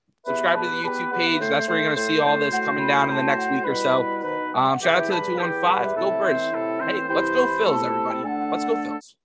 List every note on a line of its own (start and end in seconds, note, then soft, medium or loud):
0.25 0.40 E2 soft
0.25 0.55 B3 soft
0.25 0.55 G4 soft
0.25 0.54 B4 soft
0.25 0.53 E5 soft
0.55 0.68 E2 soft
0.55 0.83 B3 soft
0.55 0.83 G4 soft
0.55 0.83 B4 soft
0.55 0.61 A5 soft
0.83 0.96 E2 soft
0.83 1.11 B3 soft
0.83 1.11 G4 soft
0.83 1.12 B4 soft
0.83 0.89 A5 soft
0.88 1.13 G5 soft
1.11 1.24 E2 soft
1.11 1.39 B3 soft
1.11 1.39 G4 soft
1.11 1.40 B4 soft
1.11 1.28 F#5 medium
1.26 2.24 E5 medium
1.39 1.52 A2 medium
1.39 1.68 A3 soft
1.39 1.67 A4 soft
1.39 1.68 C5 soft
1.67 1.80 A2 medium
1.67 1.96 A3 soft
1.67 1.94 A4 soft
1.67 1.95 C5 soft
1.95 2.08 A2 medium
1.95 2.23 A3 soft
1.95 2.22 A4 soft
1.95 2.23 C5 soft
2.23 2.36 A2 soft
2.23 2.51 A3 soft
2.23 2.50 A4 soft
2.23 2.51 C5 soft
2.50 3.66 A2 medium
2.50 3.04 A3 medium
2.50 3.03 F#4 soft
2.50 3.04 C5 soft
2.50 2.59 F#5 medium
2.79 3.08 B5 medium
3.07 3.66 A3 soft
3.07 3.66 F#4 soft
3.07 3.66 C5 soft
3.07 3.13 B5 medium
3.12 3.36 A5 medium
3.37 3.65 F#5 medium
3.64 4.53 B2 soft
3.64 4.23 G3 soft
3.64 4.25 E4 soft
3.64 4.22 B4 soft
3.64 4.25 B4 medium
4.23 4.37 D#3 soft
4.23 4.53 D#4 soft
4.23 4.52 B4 soft
4.23 4.38 C5 soft
4.39 4.53 D#5 soft
4.53 4.67 G3 soft
4.53 4.59 E5 soft
4.68 4.82 F#5 soft
4.81 5.92 E2 soft
4.81 5.11 E3 soft
4.81 5.12 E4 soft
4.81 5.12 G4 soft
4.81 5.11 E5 medium
5.10 5.41 G3 soft
5.10 5.41 G4 soft
5.10 5.40 B4 soft
5.10 5.18 A5 medium
5.39 5.69 E3 soft
5.39 5.70 E4 soft
5.39 5.70 G4 soft
5.39 5.70 G5 soft
5.67 5.95 G3 soft
5.67 5.96 G4 soft
5.67 5.96 B4 soft
5.67 5.84 F#5 medium
5.83 6.81 E5 medium
5.95 7.07 A2 soft
5.95 6.26 C3 soft
5.95 6.25 E4 soft
5.95 6.26 A4 soft
6.24 6.54 E3 soft
6.24 6.53 C4 soft
6.24 6.56 C5 soft
6.52 6.83 C3 soft
6.52 6.82 E4 soft
6.52 6.82 A4 soft
6.80 7.09 E3 soft
6.80 7.08 C4 soft
6.80 7.08 C5 soft
7.08 7.62 C3 medium
7.08 7.67 E3 soft
7.08 7.61 E4 medium
7.08 7.62 C5 soft
7.08 7.16 G5 medium
7.38 7.43 C#6 medium
7.42 7.68 B5 medium
7.64 8.25 C3 medium
7.64 8.23 A3 soft
7.64 8.26 E4 soft
7.64 8.22 A4 soft
7.64 8.12 A5 medium
8.10 8.23 G5 medium
8.23 9.01 D3 soft
8.23 9.01 A3 soft
8.23 9.01 D4 soft
8.23 9.01 A4 soft
8.23 8.28 G#5 soft
8.27 8.82 F#5 medium